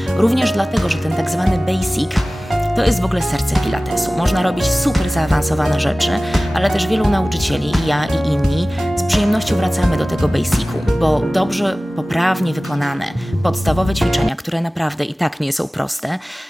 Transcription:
Already playing: C#3 F#3 A#3 A#4
0.06 F#2 C#4 C#5, closed hi-hat
0.41 D#4 D#5, closed hi-hat
0.77 F#2 C#3 F#3 A#3, kick, snare, clap, closed hi-hat
1.11 F4 F5, closed hi-hat
1.46 F#2 F#4 F#5, kick, closed hi-hat
1.82 closed hi-hat, floor tom
2.17 kick, snare, clap, closed hi-hat
2.50 G#1 F4 F5, closed hi-hat
2.86 A#1 C#3 A#3 C#4, kick, closed hi-hat
3.20 G#4 G#5, closed hi-hat
3.38 C#2, closed hi-hat
3.55 F#4 F#5, kick, snare, clap, closed hi-hat
3.90 A#1 C#3 F3 A#3 F4 F5, closed hi-hat
4.25 D#4 D#5, kick, closed hi-hat
4.60 A#1 C#4 C#5, closed hi-hat, floor tom
4.96 C#2, kick, snare, clap, closed hi-hat
5.30 D#2 D#3 F#3 A#3 D#4, kick, closed hi-hat
5.64 D#2 D#4 D#5, closed hi-hat
5.99 F4 F5, closed hi-hat
6.17 closed hi-hat
6.34 D#2, kick, snare, clap, closed hi-hat
6.69 F#4 F#5, closed hi-hat
7.04 D#2 G#4 G#5, kick, closed hi-hat
7.40 closed hi-hat, floor tom
7.74 kick, snare, clap, closed hi-hat
8.08 D#2 C#4 C#5, closed hi-hat
8.44 F2 C#3 F3 F4, kick, closed hi-hat
8.78 F4 F5, closed hi-hat
8.97 F#2
9.13 D#4 D#5, kick, snare, clap, closed hi-hat
9.48 F2 C#3 F3 A#3 C#4 C#5, closed hi-hat
9.82 C4 C5, kick, closed hi-hat
10.18 F2, closed hi-hat, floor tom
10.53 A#2, kick, snare, clap, closed hi-hat
10.87 A#1 A#3 A#4, kick, closed hi-hat
11.22 C#3 F3 A#3 A#4
12.63 snare
12.80 snare
13.15 high tom
13.33 mid tom
13.68 floor tom
13.85 floor tom
14.01 A#1 A#2 F3 A#3 C#4 F4 A#4 F5, kick, crash

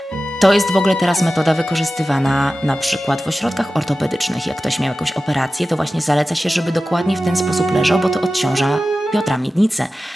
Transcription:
Already playing: C#5
0.11 D2 B4 B5
1.16 F#3 D5 F#5
1.72 B4
2.25 C#2 B3 C#5 F5
3.43 F#2 A4 F#5
4.64 A3
5.84 A3
6.43 E4 E5
7.00 F#2 F#4 F#5
8.57 G#4 G#5
9.06 A4 A5

